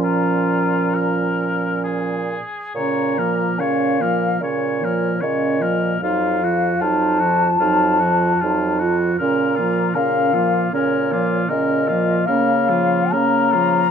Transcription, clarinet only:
0.00 2.42 C#4 soft
2.76 3.19 C#4 soft
3.18 3.61 A#3 soft
3.59 4.02 C#4 soft
4.00 4.41 A#3 soft
4.41 4.83 C#4 soft
4.82 5.23 A#3 soft
5.22 5.64 C#4 soft
5.63 6.01 A#3 soft
6.02 6.44 D#4 soft
6.42 6.84 F4 soft
6.82 7.23 D#4 soft
7.21 7.61 F4 soft
7.61 8.03 D#4 soft
8.01 8.44 F4 soft
8.42 8.83 D#4 soft
8.82 9.20 F4 soft
9.20 9.59 C#4 soft
9.58 9.97 A#3 soft
9.96 10.35 C#4 soft
10.34 10.73 A#3 soft
10.73 11.13 C#4 soft
11.12 11.53 A#3 soft
11.52 11.91 C#4 soft
11.89 12.28 A#3 soft
12.29 12.72 C#4 soft
12.71 13.15 A#3 soft
13.13 13.56 C#4 soft
13.54 13.91 A#3 soft

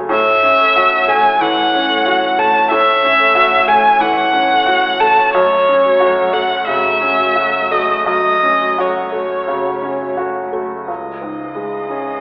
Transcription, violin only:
0.11 1.10 E5 loud
1.08 1.42 G#5 loud
1.41 2.40 F#5 medium
2.39 2.70 A5 loud
2.71 3.70 E5 loud
3.68 4.02 G#5 loud
4.01 5.02 F#5 loud
5.00 5.33 A5 loud
5.34 6.34 C#5 loud
6.33 6.67 F#5 medium
6.67 7.73 E5 loud
7.72 8.06 D#5 medium
8.07 8.81 D#5 medium
8.80 10.19 C#5 medium
10.89 12.20 D#5 soft

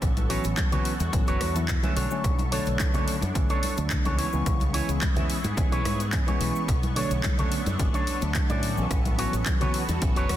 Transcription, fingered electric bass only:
0.02 0.36 A1 loud
0.45 0.53 A1 medium
1.00 1.08 E2 medium
1.13 1.22 A1 medium
1.28 1.36 F#1 medium
1.41 1.75 E2 medium
1.97 2.06 B1 loud
2.24 2.58 B1 loud
2.67 2.75 B1 medium
3.23 3.31 F#2 loud
3.35 3.45 A1 medium
3.78 3.95 D2 medium
4.06 4.23 C#2 medium
4.33 4.42 C#2 medium
4.46 4.80 C#2 medium
4.89 4.97 C#2 medium
5.44 5.53 G#2 medium
5.57 5.67 C#2 loud
5.72 5.80 B1 medium
5.85 6.19 G#2 medium
6.41 6.50 B1 medium
6.68 7.02 B1 medium
7.11 7.19 B1 medium
7.67 7.75 F#2 medium
7.80 7.89 A1 medium
8.22 8.39 D2 medium
8.50 8.79 A2 medium
8.78 8.86 B1 medium
8.91 9.25 A1 medium
9.33 9.42 A1 medium
9.89 9.97 E2 medium
10.02 10.11 A1 loud
10.17 10.25 F#1 medium
10.30 10.37 E2 medium

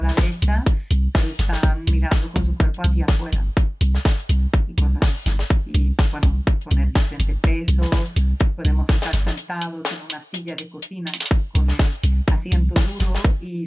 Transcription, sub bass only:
0.00 0.11 C2 medium
0.42 0.60 C2 medium
0.91 1.08 C2 medium
1.39 1.56 G1 medium
1.87 2.05 C2 medium
2.36 2.53 C2 medium
2.84 3.02 C2 medium
3.33 3.50 G1 medium
3.81 3.98 C2 medium
4.29 4.47 C2 medium
4.78 4.95 C2 loud
5.26 5.43 G1 medium
5.74 5.92 C2 loud
6.23 6.40 C2 medium
6.71 6.89 C2 medium
7.20 7.37 G1 medium
7.68 7.85 C2 loud
8.16 8.34 C2 medium
8.65 8.82 C2 medium
9.13 9.31 G1 medium
11.55 11.73 C2 loud
12.03 12.21 C2 medium
12.52 12.69 C2 medium
13.00 13.18 G1 medium

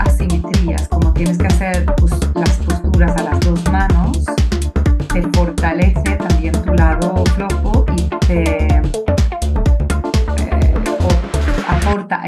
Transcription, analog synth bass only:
0.20 0.27 D2 loud
0.30 0.40 D2 medium
0.68 0.84 D2 medium
0.92 1.17 D2 medium
1.16 1.23 D1 medium
1.40 1.47 F2 medium
1.74 1.89 D2 medium
1.88 1.95 D1 medium
2.12 2.19 D2 loud
2.22 2.32 D2 medium
2.60 2.76 D2 medium
2.84 3.09 D2 loud
3.08 3.15 D1 medium
3.32 3.39 F2 loud
3.66 3.81 D2 medium
3.80 3.87 D1 medium
4.04 4.11 D2 loud
4.14 4.24 D2 medium
4.52 4.68 D2 medium
4.76 4.83 D2 loud
5.10 5.20 D1 loud
5.58 5.68 D2 medium
5.96 6.03 D2 medium
6.06 6.16 D2 medium
6.44 6.60 D2 medium
6.68 6.93 D2 medium
6.92 6.99 D1 medium
7.16 7.23 F2 loud
7.50 7.65 D2 medium
7.64 7.71 D1 medium
7.88 7.95 D2 loud
7.98 8.08 D2 medium
8.36 8.52 D2 medium
8.60 8.85 D2 medium
8.84 8.91 D1 medium
9.08 9.15 F2 loud
9.42 9.57 D2 medium
9.56 9.63 D1 medium
9.80 9.87 D2 medium
9.90 10.00 D2 medium
10.28 10.44 D2 medium
10.52 10.77 D2 medium
10.76 10.83 D1 medium
11.00 11.07 F2 medium
11.34 11.49 D2 medium
11.48 11.55 D1 medium
11.72 11.79 D2 loud
11.82 11.92 D2 medium

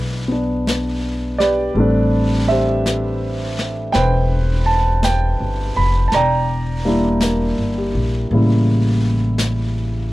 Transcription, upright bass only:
0.00 1.71 B1 medium
1.75 3.90 A1 medium
3.95 5.36 E1 medium
5.40 5.74 G1 soft
5.77 6.10 F1 medium
6.13 7.54 E1 medium
7.58 7.92 G1 soft
7.94 8.28 A#1 medium
8.31 10.12 A1 medium

